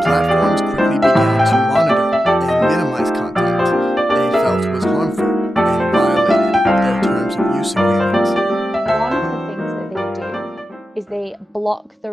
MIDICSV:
0, 0, Header, 1, 2, 480
1, 0, Start_track
1, 0, Key_signature, -1, "major"
1, 0, Tempo, 367197
1, 68, Time_signature, 3, 2, 24, 8
1, 15833, End_track
2, 0, Start_track
2, 0, Title_t, "Upright piano"
2, 0, Program_c, 0, 0
2, 67, Note_on_c, 0, 77, 92
2, 72, Note_on_c, 0, 40, 70
2, 86, Note_on_c, 0, 74, 71
2, 87, Note_on_c, 0, 68, 69
2, 354, Note_off_c, 0, 74, 0
2, 373, Note_on_c, 0, 74, 88
2, 377, Note_off_c, 0, 68, 0
2, 381, Note_off_c, 0, 77, 0
2, 397, Note_on_c, 0, 68, 63
2, 398, Note_on_c, 0, 67, 65
2, 483, Note_off_c, 0, 40, 0
2, 550, Note_on_c, 0, 60, 51
2, 552, Note_on_c, 0, 56, 52
2, 559, Note_on_c, 0, 62, 49
2, 560, Note_on_c, 0, 64, 56
2, 871, Note_off_c, 0, 56, 0
2, 871, Note_off_c, 0, 60, 0
2, 875, Note_off_c, 0, 62, 0
2, 876, Note_off_c, 0, 64, 0
2, 993, Note_off_c, 0, 68, 0
2, 994, Note_off_c, 0, 67, 0
2, 1023, Note_on_c, 0, 72, 85
2, 1031, Note_on_c, 0, 56, 55
2, 1033, Note_on_c, 0, 60, 47
2, 1035, Note_on_c, 0, 62, 47
2, 1040, Note_on_c, 0, 64, 59
2, 1046, Note_off_c, 0, 74, 0
2, 1092, Note_off_c, 0, 72, 0
2, 1339, Note_on_c, 0, 76, 104
2, 1351, Note_off_c, 0, 56, 0
2, 1352, Note_off_c, 0, 60, 0
2, 1353, Note_off_c, 0, 62, 0
2, 1355, Note_off_c, 0, 64, 0
2, 1358, Note_on_c, 0, 72, 72
2, 1361, Note_on_c, 0, 67, 66
2, 1503, Note_on_c, 0, 45, 75
2, 1505, Note_on_c, 0, 33, 72
2, 1821, Note_on_c, 0, 79, 97
2, 1828, Note_off_c, 0, 76, 0
2, 1917, Note_off_c, 0, 45, 0
2, 1919, Note_off_c, 0, 33, 0
2, 1953, Note_off_c, 0, 72, 0
2, 1955, Note_off_c, 0, 67, 0
2, 1978, Note_off_c, 0, 79, 0
2, 1982, Note_on_c, 0, 57, 53
2, 1983, Note_on_c, 0, 60, 45
2, 1989, Note_on_c, 0, 67, 54
2, 1997, Note_on_c, 0, 79, 96
2, 2275, Note_off_c, 0, 79, 0
2, 2293, Note_on_c, 0, 76, 94
2, 2305, Note_off_c, 0, 57, 0
2, 2306, Note_off_c, 0, 60, 0
2, 2309, Note_off_c, 0, 67, 0
2, 2454, Note_off_c, 0, 76, 0
2, 2471, Note_on_c, 0, 57, 56
2, 2471, Note_on_c, 0, 60, 50
2, 2476, Note_on_c, 0, 74, 92
2, 2477, Note_on_c, 0, 67, 60
2, 2780, Note_on_c, 0, 76, 88
2, 2784, Note_off_c, 0, 74, 0
2, 2789, Note_off_c, 0, 57, 0
2, 2790, Note_off_c, 0, 60, 0
2, 2792, Note_off_c, 0, 67, 0
2, 2937, Note_off_c, 0, 76, 0
2, 2939, Note_on_c, 0, 41, 68
2, 2954, Note_on_c, 0, 74, 93
2, 2968, Note_on_c, 0, 69, 69
2, 2970, Note_on_c, 0, 67, 68
2, 3021, Note_off_c, 0, 74, 0
2, 3248, Note_on_c, 0, 75, 86
2, 3354, Note_off_c, 0, 41, 0
2, 3403, Note_off_c, 0, 67, 0
2, 3412, Note_on_c, 0, 57, 48
2, 3413, Note_on_c, 0, 63, 44
2, 3413, Note_on_c, 0, 65, 47
2, 3423, Note_off_c, 0, 69, 0
2, 3423, Note_on_c, 0, 67, 60
2, 3427, Note_off_c, 0, 75, 0
2, 3428, Note_on_c, 0, 72, 83
2, 3443, Note_on_c, 0, 69, 57
2, 3739, Note_off_c, 0, 57, 0
2, 3740, Note_off_c, 0, 63, 0
2, 3740, Note_off_c, 0, 65, 0
2, 3745, Note_off_c, 0, 67, 0
2, 3899, Note_on_c, 0, 57, 53
2, 3903, Note_on_c, 0, 63, 49
2, 3904, Note_on_c, 0, 65, 46
2, 3905, Note_on_c, 0, 67, 60
2, 4157, Note_off_c, 0, 72, 0
2, 4164, Note_off_c, 0, 69, 0
2, 4223, Note_off_c, 0, 57, 0
2, 4224, Note_off_c, 0, 63, 0
2, 4225, Note_off_c, 0, 65, 0
2, 4225, Note_off_c, 0, 67, 0
2, 4384, Note_on_c, 0, 34, 71
2, 4395, Note_on_c, 0, 74, 83
2, 4404, Note_on_c, 0, 65, 65
2, 4409, Note_on_c, 0, 67, 61
2, 4687, Note_off_c, 0, 65, 0
2, 4690, Note_off_c, 0, 67, 0
2, 4696, Note_on_c, 0, 72, 82
2, 4702, Note_off_c, 0, 74, 0
2, 4707, Note_on_c, 0, 65, 56
2, 4709, Note_on_c, 0, 67, 56
2, 4796, Note_off_c, 0, 34, 0
2, 4850, Note_off_c, 0, 67, 0
2, 4851, Note_on_c, 0, 58, 49
2, 4859, Note_on_c, 0, 60, 46
2, 4860, Note_on_c, 0, 62, 45
2, 4869, Note_on_c, 0, 67, 59
2, 5178, Note_off_c, 0, 58, 0
2, 5182, Note_off_c, 0, 60, 0
2, 5182, Note_off_c, 0, 62, 0
2, 5184, Note_off_c, 0, 72, 0
2, 5187, Note_off_c, 0, 67, 0
2, 5189, Note_on_c, 0, 74, 80
2, 5305, Note_off_c, 0, 65, 0
2, 5340, Note_off_c, 0, 74, 0
2, 5345, Note_on_c, 0, 58, 54
2, 5348, Note_on_c, 0, 60, 45
2, 5348, Note_on_c, 0, 62, 49
2, 5351, Note_on_c, 0, 67, 61
2, 5361, Note_on_c, 0, 74, 83
2, 5663, Note_on_c, 0, 68, 60
2, 5664, Note_off_c, 0, 58, 0
2, 5664, Note_off_c, 0, 74, 0
2, 5666, Note_off_c, 0, 60, 0
2, 5666, Note_off_c, 0, 62, 0
2, 5667, Note_off_c, 0, 67, 0
2, 5667, Note_on_c, 0, 70, 60
2, 5668, Note_on_c, 0, 76, 86
2, 5821, Note_on_c, 0, 42, 73
2, 6103, Note_off_c, 0, 76, 0
2, 6233, Note_off_c, 0, 42, 0
2, 6262, Note_off_c, 0, 68, 0
2, 6264, Note_off_c, 0, 70, 0
2, 6299, Note_on_c, 0, 56, 56
2, 6306, Note_on_c, 0, 58, 47
2, 6307, Note_on_c, 0, 63, 46
2, 6310, Note_on_c, 0, 64, 49
2, 6313, Note_on_c, 0, 66, 59
2, 6620, Note_off_c, 0, 56, 0
2, 6624, Note_off_c, 0, 58, 0
2, 6624, Note_off_c, 0, 63, 0
2, 6626, Note_off_c, 0, 64, 0
2, 6628, Note_off_c, 0, 66, 0
2, 6767, Note_on_c, 0, 56, 52
2, 6770, Note_on_c, 0, 58, 54
2, 6773, Note_on_c, 0, 63, 51
2, 6773, Note_on_c, 0, 64, 50
2, 6777, Note_on_c, 0, 66, 62
2, 7094, Note_off_c, 0, 56, 0
2, 7096, Note_off_c, 0, 58, 0
2, 7097, Note_off_c, 0, 63, 0
2, 7097, Note_off_c, 0, 64, 0
2, 7099, Note_off_c, 0, 66, 0
2, 7263, Note_on_c, 0, 41, 69
2, 7267, Note_on_c, 0, 57, 72
2, 7268, Note_on_c, 0, 74, 80
2, 7280, Note_on_c, 0, 67, 62
2, 7283, Note_on_c, 0, 69, 65
2, 7546, Note_off_c, 0, 74, 0
2, 7581, Note_on_c, 0, 72, 70
2, 7674, Note_off_c, 0, 41, 0
2, 7675, Note_off_c, 0, 57, 0
2, 7742, Note_on_c, 0, 55, 53
2, 7745, Note_on_c, 0, 57, 52
2, 7745, Note_on_c, 0, 62, 48
2, 7749, Note_on_c, 0, 64, 47
2, 7750, Note_off_c, 0, 72, 0
2, 7756, Note_on_c, 0, 65, 59
2, 7764, Note_on_c, 0, 74, 87
2, 8000, Note_off_c, 0, 67, 0
2, 8002, Note_off_c, 0, 69, 0
2, 8038, Note_off_c, 0, 74, 0
2, 8057, Note_on_c, 0, 74, 89
2, 8061, Note_off_c, 0, 55, 0
2, 8063, Note_off_c, 0, 57, 0
2, 8063, Note_off_c, 0, 62, 0
2, 8065, Note_off_c, 0, 64, 0
2, 8069, Note_off_c, 0, 65, 0
2, 8211, Note_on_c, 0, 55, 53
2, 8212, Note_off_c, 0, 74, 0
2, 8213, Note_on_c, 0, 57, 51
2, 8219, Note_on_c, 0, 62, 49
2, 8220, Note_on_c, 0, 64, 45
2, 8220, Note_on_c, 0, 65, 65
2, 8243, Note_on_c, 0, 76, 99
2, 8536, Note_off_c, 0, 55, 0
2, 8537, Note_off_c, 0, 57, 0
2, 8540, Note_off_c, 0, 62, 0
2, 8540, Note_off_c, 0, 64, 0
2, 8540, Note_off_c, 0, 65, 0
2, 8543, Note_off_c, 0, 76, 0
2, 8545, Note_on_c, 0, 79, 101
2, 8694, Note_on_c, 0, 36, 75
2, 8696, Note_off_c, 0, 79, 0
2, 8716, Note_on_c, 0, 77, 86
2, 8735, Note_on_c, 0, 72, 63
2, 8738, Note_on_c, 0, 69, 61
2, 9108, Note_off_c, 0, 36, 0
2, 9175, Note_on_c, 0, 55, 50
2, 9176, Note_on_c, 0, 57, 48
2, 9181, Note_on_c, 0, 62, 47
2, 9185, Note_on_c, 0, 64, 48
2, 9187, Note_on_c, 0, 65, 54
2, 9498, Note_off_c, 0, 55, 0
2, 9498, Note_off_c, 0, 57, 0
2, 9501, Note_off_c, 0, 62, 0
2, 9503, Note_off_c, 0, 64, 0
2, 9504, Note_off_c, 0, 65, 0
2, 9613, Note_off_c, 0, 77, 0
2, 9622, Note_off_c, 0, 72, 0
2, 9624, Note_off_c, 0, 69, 0
2, 9647, Note_on_c, 0, 57, 46
2, 9650, Note_on_c, 0, 62, 50
2, 9651, Note_on_c, 0, 55, 53
2, 9659, Note_on_c, 0, 64, 49
2, 9664, Note_on_c, 0, 65, 59
2, 9974, Note_off_c, 0, 57, 0
2, 9975, Note_off_c, 0, 62, 0
2, 9976, Note_off_c, 0, 55, 0
2, 9980, Note_off_c, 0, 64, 0
2, 9982, Note_off_c, 0, 65, 0
2, 10145, Note_on_c, 0, 43, 71
2, 10153, Note_on_c, 0, 74, 90
2, 10169, Note_on_c, 0, 65, 68
2, 10170, Note_on_c, 0, 70, 67
2, 10458, Note_off_c, 0, 74, 0
2, 10461, Note_on_c, 0, 72, 80
2, 10554, Note_off_c, 0, 43, 0
2, 10618, Note_on_c, 0, 53, 53
2, 10622, Note_on_c, 0, 55, 46
2, 10624, Note_on_c, 0, 57, 48
2, 10628, Note_on_c, 0, 60, 56
2, 10630, Note_off_c, 0, 72, 0
2, 10631, Note_on_c, 0, 58, 44
2, 10640, Note_on_c, 0, 74, 88
2, 10886, Note_off_c, 0, 65, 0
2, 10886, Note_off_c, 0, 70, 0
2, 10908, Note_off_c, 0, 74, 0
2, 10928, Note_on_c, 0, 74, 99
2, 10939, Note_off_c, 0, 53, 0
2, 10939, Note_on_c, 0, 67, 64
2, 10942, Note_off_c, 0, 55, 0
2, 10943, Note_off_c, 0, 57, 0
2, 10945, Note_off_c, 0, 60, 0
2, 10946, Note_off_c, 0, 58, 0
2, 11103, Note_on_c, 0, 55, 49
2, 11107, Note_on_c, 0, 57, 48
2, 11114, Note_on_c, 0, 60, 59
2, 11419, Note_off_c, 0, 74, 0
2, 11423, Note_off_c, 0, 55, 0
2, 11424, Note_off_c, 0, 57, 0
2, 11425, Note_on_c, 0, 76, 91
2, 11428, Note_off_c, 0, 60, 0
2, 11540, Note_off_c, 0, 67, 0
2, 11576, Note_on_c, 0, 38, 67
2, 11591, Note_off_c, 0, 76, 0
2, 11611, Note_on_c, 0, 76, 104
2, 11617, Note_on_c, 0, 69, 72
2, 11619, Note_on_c, 0, 72, 72
2, 11893, Note_off_c, 0, 72, 0
2, 11908, Note_off_c, 0, 76, 0
2, 11913, Note_on_c, 0, 72, 97
2, 11914, Note_on_c, 0, 64, 59
2, 11916, Note_on_c, 0, 66, 57
2, 11990, Note_off_c, 0, 38, 0
2, 12048, Note_on_c, 0, 52, 50
2, 12050, Note_on_c, 0, 54, 42
2, 12050, Note_on_c, 0, 60, 45
2, 12057, Note_on_c, 0, 62, 54
2, 12331, Note_off_c, 0, 69, 0
2, 12376, Note_off_c, 0, 52, 0
2, 12377, Note_off_c, 0, 54, 0
2, 12377, Note_off_c, 0, 60, 0
2, 12380, Note_off_c, 0, 62, 0
2, 12521, Note_on_c, 0, 52, 51
2, 12527, Note_on_c, 0, 54, 49
2, 12528, Note_on_c, 0, 56, 51
2, 12534, Note_on_c, 0, 58, 48
2, 12536, Note_on_c, 0, 63, 58
2, 12807, Note_off_c, 0, 72, 0
2, 12808, Note_off_c, 0, 64, 0
2, 12808, Note_off_c, 0, 66, 0
2, 12853, Note_off_c, 0, 52, 0
2, 12856, Note_off_c, 0, 54, 0
2, 12856, Note_off_c, 0, 56, 0
2, 12859, Note_off_c, 0, 58, 0
2, 12860, Note_off_c, 0, 63, 0
2, 13008, Note_on_c, 0, 43, 64
2, 13008, Note_on_c, 0, 55, 71
2, 13032, Note_on_c, 0, 70, 67
2, 13034, Note_on_c, 0, 74, 87
2, 13037, Note_on_c, 0, 65, 69
2, 13101, Note_off_c, 0, 74, 0
2, 13355, Note_on_c, 0, 72, 76
2, 13428, Note_off_c, 0, 43, 0
2, 13428, Note_off_c, 0, 55, 0
2, 13489, Note_on_c, 0, 55, 45
2, 13490, Note_on_c, 0, 53, 53
2, 13494, Note_on_c, 0, 58, 45
2, 13495, Note_on_c, 0, 57, 47
2, 13500, Note_on_c, 0, 60, 57
2, 13514, Note_on_c, 0, 74, 84
2, 13520, Note_off_c, 0, 72, 0
2, 13761, Note_off_c, 0, 70, 0
2, 13763, Note_off_c, 0, 65, 0
2, 13804, Note_off_c, 0, 74, 0
2, 13818, Note_off_c, 0, 53, 0
2, 13818, Note_off_c, 0, 55, 0
2, 13821, Note_off_c, 0, 57, 0
2, 13821, Note_off_c, 0, 58, 0
2, 13823, Note_off_c, 0, 60, 0
2, 13823, Note_on_c, 0, 74, 84
2, 13889, Note_off_c, 0, 74, 0
2, 13979, Note_on_c, 0, 55, 50
2, 13981, Note_on_c, 0, 57, 50
2, 13987, Note_on_c, 0, 60, 56
2, 14010, Note_on_c, 0, 72, 68
2, 14015, Note_on_c, 0, 64, 52
2, 14019, Note_on_c, 0, 67, 50
2, 14304, Note_off_c, 0, 55, 0
2, 14305, Note_off_c, 0, 57, 0
2, 14308, Note_off_c, 0, 60, 0
2, 14449, Note_off_c, 0, 67, 0
2, 14469, Note_on_c, 0, 38, 73
2, 14881, Note_off_c, 0, 38, 0
2, 14946, Note_on_c, 0, 52, 48
2, 14951, Note_on_c, 0, 54, 47
2, 14955, Note_on_c, 0, 60, 44
2, 14956, Note_on_c, 0, 62, 54
2, 15269, Note_off_c, 0, 52, 0
2, 15271, Note_off_c, 0, 54, 0
2, 15273, Note_off_c, 0, 60, 0
2, 15274, Note_off_c, 0, 62, 0
2, 15388, Note_off_c, 0, 72, 0
2, 15390, Note_off_c, 0, 64, 0
2, 15417, Note_on_c, 0, 52, 50
2, 15418, Note_on_c, 0, 54, 45
2, 15422, Note_on_c, 0, 58, 46
2, 15423, Note_on_c, 0, 63, 54
2, 15424, Note_on_c, 0, 56, 45
2, 15745, Note_off_c, 0, 52, 0
2, 15745, Note_off_c, 0, 54, 0
2, 15748, Note_off_c, 0, 56, 0
2, 15748, Note_off_c, 0, 58, 0
2, 15748, Note_off_c, 0, 63, 0
2, 15833, End_track
0, 0, End_of_file